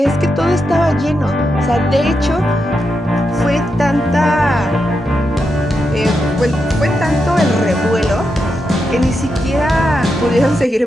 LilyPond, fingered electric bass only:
\new Staff \with { instrumentName = "Fingered electric bass" } { \clef bass \time 4/4 \key d \mixolydian \tempo 4 = 90 g,,8 g,,8 g,,8 g,,8 d,8 g,,8 c,8 a,,8 | bes,,8 bes,,8 bes,,8 bes,,8 f,8 g,,8 bes,,8 cis,8 | d,8 d,8 d,8 d,8 a,8 d,8 g,8 fis,8 | f,,8 f,,8 f,,8 f,,8 c,8 d,8 f,,8 a,,8 | }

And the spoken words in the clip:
es que todo estaba lleno. O sea, de hecho, fue tanta... eh, bueno, fue tanto el revuelo que ni siquiera pudieron seguir